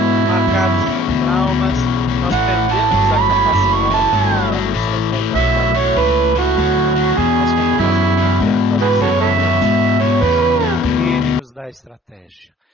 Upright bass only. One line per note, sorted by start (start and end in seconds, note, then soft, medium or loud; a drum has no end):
0.00 0.46 G#2 medium
0.47 0.83 F#2 medium
0.87 muted upright bass stroke soft
1.08 1.67 D2 medium
1.70 2.29 B1 medium
2.30 2.89 A1 medium
2.91 3.50 G1 medium
3.52 4.11 F#1 medium
4.12 4.71 G1 medium
4.73 5.33 A1 medium
5.34 5.94 B1 medium
5.96 6.55 C#2 medium
6.57 7.16 D2 medium
7.17 7.77 E2 medium
7.79 8.38 F#2 medium
8.40 8.99 G#2 loud
9.00 9.59 F#2 medium
9.61 10.20 G#2 medium
10.22 10.80 E2 loud
10.83 11.39 D2 loud